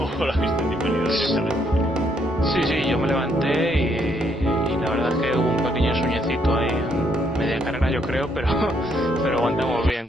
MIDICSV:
0, 0, Header, 1, 7, 480
1, 0, Start_track
1, 0, Tempo, 450789
1, 369, Time_signature, 9, 3, 24, 8
1, 10542, End_track
2, 0, Start_track
2, 0, Title_t, "Flugelhorn"
2, 0, Program_c, 0, 56
2, 0, Note_on_c, 0, 69, 90
2, 157, Note_off_c, 0, 69, 0
2, 382, Note_on_c, 0, 68, 94
2, 652, Note_on_c, 0, 69, 82
2, 668, Note_off_c, 0, 68, 0
2, 885, Note_on_c, 0, 72, 93
2, 901, Note_off_c, 0, 69, 0
2, 1140, Note_on_c, 0, 73, 83
2, 1156, Note_off_c, 0, 72, 0
2, 1268, Note_on_c, 0, 72, 67
2, 1284, Note_off_c, 0, 73, 0
2, 1349, Note_on_c, 0, 69, 103
2, 1365, Note_off_c, 0, 72, 0
2, 1726, Note_off_c, 0, 69, 0
2, 1747, Note_on_c, 0, 68, 83
2, 1865, Note_on_c, 0, 69, 87
2, 1881, Note_off_c, 0, 68, 0
2, 2322, Note_off_c, 0, 69, 0
2, 2347, Note_on_c, 0, 69, 81
2, 2565, Note_on_c, 0, 68, 102
2, 2581, Note_off_c, 0, 69, 0
2, 2830, Note_on_c, 0, 66, 61
2, 2846, Note_off_c, 0, 68, 0
2, 2861, Note_off_c, 0, 66, 0
2, 2867, Note_on_c, 0, 66, 60
2, 2916, Note_off_c, 0, 66, 0
2, 2941, Note_on_c, 0, 66, 78
2, 3032, Note_off_c, 0, 66, 0
2, 3038, Note_on_c, 0, 68, 63
2, 3135, Note_on_c, 0, 69, 55
2, 3151, Note_off_c, 0, 68, 0
2, 3239, Note_on_c, 0, 68, 65
2, 3255, Note_off_c, 0, 69, 0
2, 3336, Note_on_c, 0, 69, 66
2, 3352, Note_off_c, 0, 68, 0
2, 3419, Note_on_c, 0, 68, 69
2, 3435, Note_off_c, 0, 69, 0
2, 3507, Note_on_c, 0, 69, 68
2, 3523, Note_off_c, 0, 68, 0
2, 3591, Note_on_c, 0, 68, 81
2, 3607, Note_off_c, 0, 69, 0
2, 3787, Note_off_c, 0, 68, 0
2, 4744, Note_on_c, 0, 68, 103
2, 4965, Note_off_c, 0, 68, 0
2, 5002, Note_on_c, 0, 69, 80
2, 5228, Note_on_c, 0, 72, 97
2, 5244, Note_off_c, 0, 69, 0
2, 5487, Note_on_c, 0, 73, 94
2, 5503, Note_off_c, 0, 72, 0
2, 5705, Note_on_c, 0, 69, 108
2, 5721, Note_off_c, 0, 73, 0
2, 6070, Note_on_c, 0, 68, 73
2, 6086, Note_off_c, 0, 69, 0
2, 6172, Note_on_c, 0, 69, 98
2, 6188, Note_off_c, 0, 68, 0
2, 6638, Note_off_c, 0, 69, 0
2, 6646, Note_on_c, 0, 69, 87
2, 6854, Note_on_c, 0, 68, 105
2, 6870, Note_off_c, 0, 69, 0
2, 7106, Note_on_c, 0, 66, 80
2, 7122, Note_off_c, 0, 68, 0
2, 7335, Note_on_c, 0, 68, 70
2, 7351, Note_off_c, 0, 66, 0
2, 8092, Note_off_c, 0, 68, 0
2, 9028, Note_on_c, 0, 68, 97
2, 9284, Note_on_c, 0, 69, 81
2, 9300, Note_off_c, 0, 68, 0
2, 9505, Note_off_c, 0, 69, 0
2, 9511, Note_on_c, 0, 72, 100
2, 9751, Note_off_c, 0, 72, 0
2, 9775, Note_on_c, 0, 73, 102
2, 10010, Note_on_c, 0, 69, 113
2, 10026, Note_off_c, 0, 73, 0
2, 10369, Note_on_c, 0, 68, 89
2, 10385, Note_off_c, 0, 69, 0
2, 10488, Note_on_c, 0, 69, 84
2, 10504, Note_off_c, 0, 68, 0
2, 10542, Note_off_c, 0, 69, 0
2, 10542, End_track
3, 0, Start_track
3, 0, Title_t, "Alto saxophone"
3, 0, Program_c, 1, 65
3, 0, Note_on_c, 1, 66, 65
3, 159, Note_off_c, 1, 66, 0
3, 378, Note_on_c, 1, 64, 100
3, 649, Note_on_c, 1, 66, 78
3, 665, Note_off_c, 1, 64, 0
3, 864, Note_on_c, 1, 69, 85
3, 880, Note_off_c, 1, 66, 0
3, 1148, Note_off_c, 1, 69, 0
3, 1148, Note_on_c, 1, 69, 75
3, 1260, Note_on_c, 1, 68, 67
3, 1276, Note_off_c, 1, 69, 0
3, 1354, Note_on_c, 1, 64, 79
3, 1370, Note_off_c, 1, 68, 0
3, 1728, Note_off_c, 1, 64, 0
3, 1750, Note_on_c, 1, 64, 59
3, 1857, Note_off_c, 1, 64, 0
3, 1857, Note_on_c, 1, 64, 88
3, 2318, Note_off_c, 1, 64, 0
3, 2327, Note_on_c, 1, 66, 77
3, 2539, Note_on_c, 1, 64, 94
3, 2555, Note_off_c, 1, 66, 0
3, 2823, Note_on_c, 1, 63, 54
3, 2839, Note_off_c, 1, 64, 0
3, 2846, Note_off_c, 1, 63, 0
3, 2853, Note_on_c, 1, 63, 53
3, 2905, Note_off_c, 1, 63, 0
3, 2922, Note_on_c, 1, 63, 57
3, 3011, Note_off_c, 1, 63, 0
3, 3018, Note_on_c, 1, 64, 57
3, 3110, Note_on_c, 1, 66, 51
3, 3126, Note_off_c, 1, 64, 0
3, 3210, Note_on_c, 1, 64, 54
3, 3226, Note_off_c, 1, 66, 0
3, 3307, Note_on_c, 1, 66, 58
3, 3323, Note_off_c, 1, 64, 0
3, 3378, Note_on_c, 1, 64, 60
3, 3394, Note_off_c, 1, 66, 0
3, 3459, Note_on_c, 1, 66, 58
3, 3475, Note_off_c, 1, 64, 0
3, 3560, Note_on_c, 1, 64, 68
3, 3576, Note_off_c, 1, 66, 0
3, 3772, Note_off_c, 1, 64, 0
3, 4742, Note_on_c, 1, 64, 90
3, 4964, Note_off_c, 1, 64, 0
3, 4995, Note_on_c, 1, 66, 72
3, 5227, Note_on_c, 1, 69, 73
3, 5243, Note_off_c, 1, 66, 0
3, 5496, Note_off_c, 1, 69, 0
3, 5496, Note_on_c, 1, 69, 79
3, 5724, Note_on_c, 1, 64, 92
3, 5740, Note_off_c, 1, 69, 0
3, 6100, Note_off_c, 1, 64, 0
3, 6100, Note_on_c, 1, 64, 52
3, 6192, Note_off_c, 1, 64, 0
3, 6192, Note_on_c, 1, 64, 73
3, 6648, Note_off_c, 1, 64, 0
3, 6671, Note_on_c, 1, 66, 79
3, 6871, Note_on_c, 1, 64, 98
3, 6886, Note_off_c, 1, 66, 0
3, 7146, Note_on_c, 1, 63, 70
3, 7162, Note_off_c, 1, 64, 0
3, 7361, Note_on_c, 1, 64, 70
3, 7377, Note_off_c, 1, 63, 0
3, 8105, Note_off_c, 1, 64, 0
3, 9031, Note_on_c, 1, 64, 84
3, 9303, Note_on_c, 1, 66, 71
3, 9319, Note_off_c, 1, 64, 0
3, 9500, Note_off_c, 1, 66, 0
3, 9506, Note_on_c, 1, 69, 78
3, 9748, Note_off_c, 1, 69, 0
3, 9790, Note_on_c, 1, 69, 72
3, 9997, Note_on_c, 1, 64, 83
3, 10013, Note_off_c, 1, 69, 0
3, 10354, Note_off_c, 1, 64, 0
3, 10354, Note_on_c, 1, 64, 67
3, 10481, Note_off_c, 1, 64, 0
3, 10481, Note_on_c, 1, 64, 72
3, 10542, Note_off_c, 1, 64, 0
3, 10542, End_track
4, 0, Start_track
4, 0, Title_t, "French horn"
4, 0, Program_c, 2, 60
4, 137, Note_on_c, 2, 61, 44
4, 228, Note_off_c, 2, 61, 0
4, 361, Note_on_c, 2, 61, 44
4, 468, Note_off_c, 2, 61, 0
4, 618, Note_on_c, 2, 61, 54
4, 712, Note_off_c, 2, 61, 0
4, 847, Note_on_c, 2, 61, 63
4, 954, Note_off_c, 2, 61, 0
4, 1118, Note_on_c, 2, 61, 55
4, 1210, Note_off_c, 2, 61, 0
4, 1350, Note_on_c, 2, 61, 77
4, 1455, Note_off_c, 2, 61, 0
4, 1627, Note_on_c, 2, 61, 62
4, 1715, Note_off_c, 2, 61, 0
4, 1846, Note_on_c, 2, 61, 61
4, 1944, Note_off_c, 2, 61, 0
4, 2081, Note_on_c, 2, 61, 53
4, 2172, Note_off_c, 2, 61, 0
4, 2307, Note_on_c, 2, 61, 52
4, 2397, Note_off_c, 2, 61, 0
4, 2533, Note_on_c, 2, 61, 71
4, 2638, Note_off_c, 2, 61, 0
4, 2804, Note_on_c, 2, 61, 72
4, 2893, Note_off_c, 2, 61, 0
4, 3004, Note_on_c, 2, 61, 77
4, 3113, Note_off_c, 2, 61, 0
4, 3270, Note_on_c, 2, 61, 74
4, 3364, Note_off_c, 2, 61, 0
4, 3522, Note_on_c, 2, 61, 76
4, 3625, Note_off_c, 2, 61, 0
4, 3785, Note_on_c, 2, 61, 74
4, 3874, Note_off_c, 2, 61, 0
4, 4026, Note_on_c, 2, 61, 61
4, 4120, Note_off_c, 2, 61, 0
4, 4279, Note_on_c, 2, 61, 54
4, 4363, Note_off_c, 2, 61, 0
4, 4488, Note_on_c, 2, 61, 58
4, 4574, Note_off_c, 2, 61, 0
4, 4703, Note_on_c, 2, 61, 74
4, 4806, Note_off_c, 2, 61, 0
4, 4987, Note_on_c, 2, 61, 67
4, 5072, Note_off_c, 2, 61, 0
4, 5208, Note_on_c, 2, 61, 73
4, 5308, Note_off_c, 2, 61, 0
4, 5449, Note_on_c, 2, 61, 67
4, 5540, Note_off_c, 2, 61, 0
4, 5676, Note_on_c, 2, 61, 68
4, 5781, Note_off_c, 2, 61, 0
4, 5922, Note_on_c, 2, 61, 65
4, 6016, Note_off_c, 2, 61, 0
4, 6163, Note_on_c, 2, 61, 60
4, 6262, Note_off_c, 2, 61, 0
4, 6394, Note_on_c, 2, 61, 56
4, 6486, Note_off_c, 2, 61, 0
4, 6620, Note_on_c, 2, 61, 54
4, 6712, Note_off_c, 2, 61, 0
4, 6851, Note_on_c, 2, 61, 71
4, 6957, Note_off_c, 2, 61, 0
4, 7123, Note_on_c, 2, 61, 64
4, 7213, Note_off_c, 2, 61, 0
4, 7347, Note_on_c, 2, 61, 60
4, 7452, Note_off_c, 2, 61, 0
4, 7626, Note_on_c, 2, 61, 71
4, 7714, Note_off_c, 2, 61, 0
4, 7861, Note_on_c, 2, 61, 63
4, 7961, Note_off_c, 2, 61, 0
4, 8123, Note_on_c, 2, 61, 52
4, 8209, Note_off_c, 2, 61, 0
4, 8353, Note_on_c, 2, 61, 54
4, 8446, Note_off_c, 2, 61, 0
4, 8579, Note_on_c, 2, 61, 47
4, 8667, Note_off_c, 2, 61, 0
4, 8805, Note_on_c, 2, 61, 47
4, 8891, Note_off_c, 2, 61, 0
4, 9042, Note_on_c, 2, 61, 61
4, 9142, Note_off_c, 2, 61, 0
4, 9297, Note_on_c, 2, 61, 58
4, 9384, Note_off_c, 2, 61, 0
4, 9511, Note_on_c, 2, 61, 63
4, 9614, Note_off_c, 2, 61, 0
4, 9805, Note_on_c, 2, 61, 61
4, 9888, Note_off_c, 2, 61, 0
4, 10008, Note_on_c, 2, 61, 72
4, 10109, Note_off_c, 2, 61, 0
4, 10266, Note_on_c, 2, 61, 59
4, 10354, Note_off_c, 2, 61, 0
4, 10479, Note_on_c, 2, 61, 62
4, 10542, Note_off_c, 2, 61, 0
4, 10542, End_track
5, 0, Start_track
5, 0, Title_t, "Euphonium"
5, 0, Program_c, 3, 58
5, 177, Note_on_c, 3, 57, 46
5, 260, Note_off_c, 3, 57, 0
5, 400, Note_on_c, 3, 57, 62
5, 499, Note_off_c, 3, 57, 0
5, 664, Note_on_c, 3, 57, 51
5, 749, Note_off_c, 3, 57, 0
5, 908, Note_on_c, 3, 57, 64
5, 1003, Note_off_c, 3, 57, 0
5, 1131, Note_on_c, 3, 57, 51
5, 1221, Note_off_c, 3, 57, 0
5, 1376, Note_on_c, 3, 57, 66
5, 1475, Note_off_c, 3, 57, 0
5, 1643, Note_on_c, 3, 57, 59
5, 1728, Note_off_c, 3, 57, 0
5, 1876, Note_on_c, 3, 57, 64
5, 1968, Note_off_c, 3, 57, 0
5, 2124, Note_on_c, 3, 57, 61
5, 2206, Note_off_c, 3, 57, 0
5, 2321, Note_on_c, 3, 57, 56
5, 2408, Note_off_c, 3, 57, 0
5, 2536, Note_on_c, 3, 52, 64
5, 2640, Note_off_c, 3, 52, 0
5, 2791, Note_on_c, 3, 52, 56
5, 2883, Note_off_c, 3, 52, 0
5, 3026, Note_on_c, 3, 52, 69
5, 3130, Note_off_c, 3, 52, 0
5, 3290, Note_on_c, 3, 52, 73
5, 3380, Note_off_c, 3, 52, 0
5, 3505, Note_on_c, 3, 52, 77
5, 3612, Note_off_c, 3, 52, 0
5, 3759, Note_on_c, 3, 52, 64
5, 3854, Note_off_c, 3, 52, 0
5, 3995, Note_on_c, 3, 52, 68
5, 4095, Note_off_c, 3, 52, 0
5, 4250, Note_on_c, 3, 52, 59
5, 4339, Note_off_c, 3, 52, 0
5, 4479, Note_on_c, 3, 52, 62
5, 4567, Note_off_c, 3, 52, 0
5, 4718, Note_on_c, 3, 52, 66
5, 4819, Note_off_c, 3, 52, 0
5, 4977, Note_on_c, 3, 52, 67
5, 5064, Note_off_c, 3, 52, 0
5, 5205, Note_on_c, 3, 52, 66
5, 5306, Note_off_c, 3, 52, 0
5, 5461, Note_on_c, 3, 52, 70
5, 5549, Note_off_c, 3, 52, 0
5, 5675, Note_on_c, 3, 52, 81
5, 5780, Note_off_c, 3, 52, 0
5, 5938, Note_on_c, 3, 52, 64
5, 6029, Note_off_c, 3, 52, 0
5, 6159, Note_on_c, 3, 52, 60
5, 6259, Note_off_c, 3, 52, 0
5, 6390, Note_on_c, 3, 52, 59
5, 6483, Note_off_c, 3, 52, 0
5, 6630, Note_on_c, 3, 52, 51
5, 6720, Note_off_c, 3, 52, 0
5, 6855, Note_on_c, 3, 52, 63
5, 6961, Note_off_c, 3, 52, 0
5, 7124, Note_on_c, 3, 52, 56
5, 7214, Note_off_c, 3, 52, 0
5, 7361, Note_on_c, 3, 52, 65
5, 7463, Note_off_c, 3, 52, 0
5, 7629, Note_on_c, 3, 52, 56
5, 7716, Note_off_c, 3, 52, 0
5, 7828, Note_on_c, 3, 52, 55
5, 7935, Note_off_c, 3, 52, 0
5, 8095, Note_on_c, 3, 52, 54
5, 8187, Note_off_c, 3, 52, 0
5, 8328, Note_on_c, 3, 52, 63
5, 8426, Note_off_c, 3, 52, 0
5, 8582, Note_on_c, 3, 52, 48
5, 8669, Note_off_c, 3, 52, 0
5, 8811, Note_on_c, 3, 52, 45
5, 8896, Note_off_c, 3, 52, 0
5, 9032, Note_on_c, 3, 52, 59
5, 9133, Note_off_c, 3, 52, 0
5, 9289, Note_on_c, 3, 52, 49
5, 9377, Note_off_c, 3, 52, 0
5, 9530, Note_on_c, 3, 52, 52
5, 9630, Note_off_c, 3, 52, 0
5, 9794, Note_on_c, 3, 52, 58
5, 9879, Note_off_c, 3, 52, 0
5, 10021, Note_on_c, 3, 52, 63
5, 10120, Note_off_c, 3, 52, 0
5, 10272, Note_on_c, 3, 52, 53
5, 10359, Note_off_c, 3, 52, 0
5, 10504, Note_on_c, 3, 52, 60
5, 10542, Note_off_c, 3, 52, 0
5, 10542, End_track
6, 0, Start_track
6, 0, Title_t, "Tuba"
6, 0, Program_c, 4, 58
6, 379, Note_on_c, 4, 33, 86
6, 869, Note_on_c, 4, 40, 111
6, 885, Note_off_c, 4, 33, 0
6, 1136, Note_off_c, 4, 40, 0
6, 1355, Note_on_c, 4, 33, 97
6, 1623, Note_off_c, 4, 33, 0
6, 1830, Note_on_c, 4, 40, 77
6, 2214, Note_off_c, 4, 40, 0
6, 2527, Note_on_c, 4, 37, 88
6, 3024, Note_on_c, 4, 32, 106
6, 3040, Note_off_c, 4, 37, 0
6, 3293, Note_off_c, 4, 32, 0
6, 3526, Note_on_c, 4, 37, 102
6, 3792, Note_off_c, 4, 37, 0
6, 4001, Note_on_c, 4, 32, 83
6, 4383, Note_off_c, 4, 32, 0
6, 4687, Note_on_c, 4, 33, 87
6, 5192, Note_on_c, 4, 40, 101
6, 5208, Note_off_c, 4, 33, 0
6, 5460, Note_off_c, 4, 40, 0
6, 5677, Note_on_c, 4, 33, 98
6, 5946, Note_off_c, 4, 33, 0
6, 6161, Note_on_c, 4, 40, 80
6, 6543, Note_off_c, 4, 40, 0
6, 6851, Note_on_c, 4, 37, 78
6, 7331, Note_on_c, 4, 32, 98
6, 7347, Note_off_c, 4, 37, 0
6, 7605, Note_off_c, 4, 32, 0
6, 7840, Note_on_c, 4, 37, 97
6, 8108, Note_off_c, 4, 37, 0
6, 8311, Note_on_c, 4, 32, 81
6, 8695, Note_off_c, 4, 32, 0
6, 9007, Note_on_c, 4, 33, 78
6, 9502, Note_on_c, 4, 40, 108
6, 9518, Note_off_c, 4, 33, 0
6, 9771, Note_off_c, 4, 40, 0
6, 9985, Note_on_c, 4, 33, 104
6, 10256, Note_off_c, 4, 33, 0
6, 10488, Note_on_c, 4, 40, 89
6, 10542, Note_off_c, 4, 40, 0
6, 10542, End_track
7, 0, Start_track
7, 0, Title_t, "Davul"
7, 31, Note_on_c, 9, 37, 25
7, 135, Note_off_c, 9, 37, 0
7, 135, Note_on_c, 9, 37, 51
7, 242, Note_off_c, 9, 37, 0
7, 257, Note_on_c, 9, 37, 27
7, 363, Note_off_c, 9, 37, 0
7, 372, Note_on_c, 9, 43, 75
7, 478, Note_off_c, 9, 43, 0
7, 500, Note_on_c, 9, 37, 33
7, 607, Note_off_c, 9, 37, 0
7, 626, Note_on_c, 9, 37, 69
7, 732, Note_off_c, 9, 37, 0
7, 858, Note_on_c, 9, 37, 72
7, 964, Note_off_c, 9, 37, 0
7, 1127, Note_on_c, 9, 37, 61
7, 1233, Note_off_c, 9, 37, 0
7, 1335, Note_on_c, 9, 37, 56
7, 1442, Note_off_c, 9, 37, 0
7, 1603, Note_on_c, 9, 37, 82
7, 1710, Note_off_c, 9, 37, 0
7, 1725, Note_on_c, 9, 37, 30
7, 1832, Note_off_c, 9, 37, 0
7, 1833, Note_on_c, 9, 43, 92
7, 1940, Note_off_c, 9, 43, 0
7, 1958, Note_on_c, 9, 37, 26
7, 2065, Note_off_c, 9, 37, 0
7, 2090, Note_on_c, 9, 37, 73
7, 2196, Note_off_c, 9, 37, 0
7, 2199, Note_on_c, 9, 37, 25
7, 2306, Note_off_c, 9, 37, 0
7, 2314, Note_on_c, 9, 37, 58
7, 2420, Note_off_c, 9, 37, 0
7, 2538, Note_on_c, 9, 43, 69
7, 2645, Note_off_c, 9, 43, 0
7, 2678, Note_on_c, 9, 37, 26
7, 2784, Note_off_c, 9, 37, 0
7, 2800, Note_on_c, 9, 37, 72
7, 2906, Note_off_c, 9, 37, 0
7, 3022, Note_on_c, 9, 37, 56
7, 3129, Note_off_c, 9, 37, 0
7, 3289, Note_on_c, 9, 37, 58
7, 3396, Note_off_c, 9, 37, 0
7, 3511, Note_on_c, 9, 37, 48
7, 3617, Note_off_c, 9, 37, 0
7, 3774, Note_on_c, 9, 37, 66
7, 3880, Note_off_c, 9, 37, 0
7, 3886, Note_on_c, 9, 37, 24
7, 3987, Note_on_c, 9, 43, 84
7, 3992, Note_off_c, 9, 37, 0
7, 4094, Note_off_c, 9, 43, 0
7, 4117, Note_on_c, 9, 37, 20
7, 4223, Note_off_c, 9, 37, 0
7, 4248, Note_on_c, 9, 37, 61
7, 4355, Note_off_c, 9, 37, 0
7, 4358, Note_on_c, 9, 37, 27
7, 4465, Note_off_c, 9, 37, 0
7, 4483, Note_on_c, 9, 37, 61
7, 4589, Note_off_c, 9, 37, 0
7, 4697, Note_on_c, 9, 43, 65
7, 4803, Note_off_c, 9, 43, 0
7, 4829, Note_on_c, 9, 37, 23
7, 4936, Note_off_c, 9, 37, 0
7, 4964, Note_on_c, 9, 37, 56
7, 5071, Note_off_c, 9, 37, 0
7, 5184, Note_on_c, 9, 37, 66
7, 5290, Note_off_c, 9, 37, 0
7, 5441, Note_on_c, 9, 37, 61
7, 5547, Note_off_c, 9, 37, 0
7, 5679, Note_on_c, 9, 37, 60
7, 5786, Note_off_c, 9, 37, 0
7, 5947, Note_on_c, 9, 37, 71
7, 6053, Note_off_c, 9, 37, 0
7, 6076, Note_on_c, 9, 37, 23
7, 6177, Note_on_c, 9, 43, 84
7, 6182, Note_off_c, 9, 37, 0
7, 6284, Note_off_c, 9, 43, 0
7, 6299, Note_on_c, 9, 37, 26
7, 6405, Note_off_c, 9, 37, 0
7, 6422, Note_on_c, 9, 37, 64
7, 6524, Note_off_c, 9, 37, 0
7, 6524, Note_on_c, 9, 37, 24
7, 6631, Note_off_c, 9, 37, 0
7, 6639, Note_on_c, 9, 37, 51
7, 6746, Note_off_c, 9, 37, 0
7, 6858, Note_on_c, 9, 43, 77
7, 6965, Note_off_c, 9, 43, 0
7, 6991, Note_on_c, 9, 37, 22
7, 7098, Note_off_c, 9, 37, 0
7, 7127, Note_on_c, 9, 37, 72
7, 7234, Note_off_c, 9, 37, 0
7, 7357, Note_on_c, 9, 37, 58
7, 7464, Note_off_c, 9, 37, 0
7, 7478, Note_on_c, 9, 37, 23
7, 7585, Note_off_c, 9, 37, 0
7, 7606, Note_on_c, 9, 37, 62
7, 7713, Note_off_c, 9, 37, 0
7, 7725, Note_on_c, 9, 37, 24
7, 7831, Note_off_c, 9, 37, 0
7, 7831, Note_on_c, 9, 37, 59
7, 7831, Note_on_c, 9, 43, 50
7, 7937, Note_off_c, 9, 37, 0
7, 7937, Note_off_c, 9, 43, 0
7, 8102, Note_on_c, 9, 37, 72
7, 8209, Note_off_c, 9, 37, 0
7, 8213, Note_on_c, 9, 37, 25
7, 8317, Note_on_c, 9, 43, 89
7, 8319, Note_off_c, 9, 37, 0
7, 8423, Note_off_c, 9, 43, 0
7, 8434, Note_on_c, 9, 37, 26
7, 8540, Note_off_c, 9, 37, 0
7, 8553, Note_on_c, 9, 37, 61
7, 8660, Note_off_c, 9, 37, 0
7, 8660, Note_on_c, 9, 37, 26
7, 8766, Note_off_c, 9, 37, 0
7, 8766, Note_on_c, 9, 37, 46
7, 8873, Note_off_c, 9, 37, 0
7, 8892, Note_on_c, 9, 37, 21
7, 8986, Note_on_c, 9, 43, 70
7, 8998, Note_off_c, 9, 37, 0
7, 9092, Note_off_c, 9, 43, 0
7, 9133, Note_on_c, 9, 37, 22
7, 9239, Note_off_c, 9, 37, 0
7, 9264, Note_on_c, 9, 37, 54
7, 9371, Note_off_c, 9, 37, 0
7, 9489, Note_on_c, 9, 37, 61
7, 9595, Note_off_c, 9, 37, 0
7, 9755, Note_on_c, 9, 37, 56
7, 9862, Note_off_c, 9, 37, 0
7, 9988, Note_on_c, 9, 37, 55
7, 10095, Note_off_c, 9, 37, 0
7, 10243, Note_on_c, 9, 37, 59
7, 10350, Note_off_c, 9, 37, 0
7, 10368, Note_on_c, 9, 37, 21
7, 10474, Note_off_c, 9, 37, 0
7, 10486, Note_on_c, 9, 43, 81
7, 10542, Note_off_c, 9, 43, 0
7, 10542, End_track
0, 0, End_of_file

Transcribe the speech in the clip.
o la viste en diferido directamente? Sí, sí, yo me levanté y, y, la verdad es que hubo un pequeño sueñecito ahí en media carrera, yo creo, pero, pero aguantamos bien.